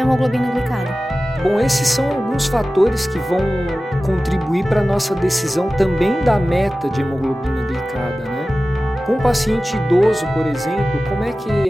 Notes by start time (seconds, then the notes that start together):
0.02 E1 E4 A4, darbuka dum
0.19 darbuka tek
0.32 G3 B3 E4 G4 B4, darbuka tek
0.44 darbuka tek
0.55 B1 G4 B4, darbuka tek
0.66 F#4 A4
0.71 G4 B4, darbuka tek
0.85 G3 B3 E4 G4 B4 D#5, darbuka tek
0.98 darbuka tek
1.09 E1 B4 E5, darbuka tek, darbuka dum
1.37 G3 B3 E4 G4 A4 C5, darbuka tek
1.61 B1 G4 B4, darbuka dum
1.77 darbuka tek
1.88 G3 B3 E4 G4, darbuka tek
2.01 darbuka tek
2.09 G3 B3 E4 G4, darbuka tek
2.30 F#1 F#4 A4, darbuka dum
2.50 darbuka tek
2.62 A3 C4 E4 F#4 G4 A4, darbuka tek
2.76 darbuka tek
2.85 C2 F#4 A4, darbuka tek
3.02 darbuka tek
3.14 A3 C4 F#4 G4 A4 B4, darbuka tek
3.28 darbuka tek
3.38 F#1 A4 C5, darbuka tek, darbuka dum
3.68 A3 C4 F#4 G4 A4 B4, darbuka tek
3.75 F#4 A4
3.80 G4 B4
3.91 C2 F#4 A4, darbuka dum
4.00 E4 G4
4.06 F#4 A4, darbuka tek
4.17 A3 C4 F#4 A4, darbuka tek
4.29 darbuka tek
4.40 A3 C4 F#4 A4, darbuka tek
4.53 darbuka tek
4.62 E1 E4 A4, darbuka dum
4.79 darbuka tek
4.92 G3 B3 E4 G4, darbuka tek
5.16 B1 E4, darbuka tek
5.20 A4
5.33 darbuka tek
5.44 G3 B3 E4 G4, darbuka tek
5.48 E4 G4
5.59 darbuka tek
5.68 E1 G4, darbuka tek, darbuka dum
5.73 B4
5.86 darbuka tek
5.96 G3 B3 E4 G4, darbuka tek
6.11 darbuka tek
6.21 B1, darbuka dum
6.37 darbuka tek
6.46 G3 B3 E4 G4, darbuka tek
6.60 darbuka tek
6.68 G3 B3 E4 G4, darbuka tek
6.83 darbuka tek
6.90 F#1 F#4 A4, darbuka dum
7.09 darbuka tek
7.14 F#4 A4
7.20 A3 C4 E4 F#4 G4 A4, darbuka tek
7.36 darbuka tek
7.44 C2 F#4 A4, darbuka tek
7.61 darbuka tek
7.72 A3 C4 G4 B4, darbuka tek
7.76 F#4 A4
7.86 darbuka tek
7.95 F#1 A4 C5, darbuka tek, darbuka dum
8.19 A4 C5
8.25 A3 C4 F#4 G4 A4 B4, darbuka tek
8.48 C2 F#4 A4, darbuka dum
8.75 A3 C4 F#4 A4, darbuka tek
8.86 darbuka tek
8.96 A3 C4 F#4 A4 C5, darbuka tek
9.01 A4
9.08 darbuka tek
9.18 E1 E4 A4, darbuka dum
9.34 darbuka tek
9.48 G3 B3 E4 G4 B4, darbuka tek
9.52 G4
9.61 darbuka tek
9.70 B1 G4 B4, darbuka tek
9.88 darbuka tek
10.00 G3 B3 B4 D#5, darbuka tek
10.04 E4 G4
10.15 darbuka tek
10.23 E1 B4 E5, darbuka tek, darbuka dum
10.53 G3 B3 E4 G4 A4 C5, darbuka tek
10.77 B1 G4 B4, darbuka dum
10.93 darbuka tek
11.05 G3 B3 E4 G4, darbuka tek
11.25 G3 B3 E4 G4, darbuka tek
11.38 darbuka tek
11.49 F#1 C5 E5, darbuka dum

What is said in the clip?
hemoglobina glicada. Bom, esses são alguns fatores que vão contribuir para a nossa decisão também da meta de hemoglobina glicada, né? Com um paciente idoso, por exemplo, como é que